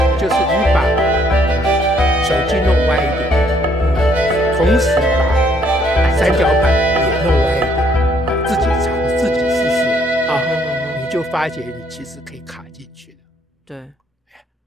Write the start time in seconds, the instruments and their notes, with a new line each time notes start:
Already playing: nylon-string guitar E3, charango E4 C5 E5
0.00 fiddle C5, charango A5
0.29 nylon-string guitar C4, charango E4 C5 E5 A5, fiddle D5, pan flute G5, bombo rim
0.46 charango E4 C5 A5, fiddle C5, pan flute E5
0.59 charango E4 G4 E5 G5, fiddle C5, pan flute E5
0.63 nylon-string guitar E3, fiddle G4, charango B4, pan flute D5, bombo low
0.80 fiddle A4, pan flute D5
0.96 charango E4 B4 E5 G5, nylon-string guitar G4, fiddle B4, pan flute E5, bombo rim
1.13 charango E4 B4 G5, bombo low
1.30 nylon-string guitar B3, charango E4 B4 E5 G5, fiddle G4, pan flute D5, bombo low
1.47 fiddle B4, pan flute E5
1.63 charango E4 B4 E5 G5, nylon-string guitar G4, fiddle D5, pan flute G5
1.80 charango E4 B4 G5, fiddle D5, pan flute G5
1.97 nylon-string guitar E3, charango E4 B4 D#5 F#5, fiddle D#5, pan flute F#5, bombo low
2.30 nylon-string guitar D#4, charango E4 D#5 E5 F#5, fiddle B4, pan flute D#5, bombo low
2.47 charango E4 D#5 E5, fiddle A4, pan flute D5, bombo low
2.62 nylon-string guitar B3, charango E4 D#5 F#5, fiddle B4, pan flute D#5, bombo low
2.97 charango E4 D#5 E5 F#5, fiddle D5, pan flute F#5, bombo rim
3.13 charango E4 D#5 E5, fiddle B4, pan flute D#5
3.30 nylon-string guitar E3, charango E4 A4 D5 E5 F#5, fiddle A4, pan flute D5, bombo low
3.47 fiddle A4, pan flute D5
3.63 charango E4 A4 E5 F#5, nylon-string guitar F#4, bombo rim, bombo low
3.80 charango E4 A4 E5, bombo low
3.96 nylon-string guitar D4, charango E4 A4 E5 F#5, fiddle A4, pan flute D5, bombo low
4.13 fiddle B4, pan flute E5
4.29 charango E4 A4 E5 F#5, nylon-string guitar F#4, fiddle A4, pan flute D5, bombo rim
4.45 charango E4 A4 E5
4.62 nylon-string guitar E3, charango E4 A4 C5 E5 A5, fiddle A4, pan flute C5, bombo low
4.80 fiddle B4
4.84 pan flute D5
4.96 nylon-string guitar C4, charango E4 A4 E5 A5, fiddle C5, bombo rim, bombo low
5.01 pan flute E5
5.12 charango E4 A4 A5, bombo low
5.28 nylon-string guitar E3, charango E4 A4 E5 A5, fiddle C5, bombo low
5.35 pan flute G5
5.61 nylon-string guitar C4, charango E4 A4 E5 A5, fiddle D5, bombo rim
5.67 pan flute G5
5.80 charango E4 A4 A5, fiddle B4
5.84 pan flute E5
5.95 nylon-string guitar E3, charango E4 G4 B4 E5 G5, bombo low
6.15 fiddle A4, pan flute D5
6.27 charango E4 B4 E5 G5, nylon-string guitar G4, fiddle A4, bombo rim, bombo low
6.32 fiddle G4, pan flute D5
6.37 pan flute B4
6.43 charango E4 B4 G5, fiddle A4, pan flute D5, bombo low
6.61 nylon-string guitar B3, charango E4 B4 E5 G5, fiddle B4, pan flute E5, bombo low
6.94 charango E4 B4 E5 G5, nylon-string guitar G4, bombo rim
7.11 charango E4 B4 G5, fiddle B4, pan flute E5
7.19 fiddle B4, pan flute D5
7.26 nylon-string guitar E3, charango E4 G4 B4 E5 G5, fiddle B4, pan flute E5, bombo low
7.61 charango E4 B4 E5 G5, nylon-string guitar G4, bombo rim, bombo low
7.78 charango E4 B4 G5, bombo low
7.94 nylon-string guitar B3, charango E4 B4 E5 G5, bombo low
8.28 charango E4 B4 E5 G5, nylon-string guitar G4, bombo rim
8.45 charango E4 B4 G5
8.52 nylon-string guitar E2
8.57 nylon-string guitar B2 E3, charango G#4, fiddle B4
8.61 nylon-string guitar B3, charango E4 E5, pan flute E5, bombo low
8.67 nylon-string guitar G#4 B4, charango B4 G#5